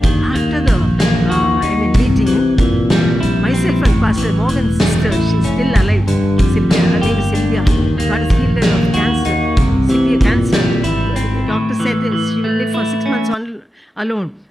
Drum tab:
HH |xxxxxx|xxxxxx|xxxxxx|xxxxxx|
SD |---o--|---o--|---o--|---o--|
BD |o-o---|o-o---|o-----|o-o---|

HH |xxxxxx|xxxxxx|------|
SD |---o--|---o--|------|
BD |o-o---|o-o---|------|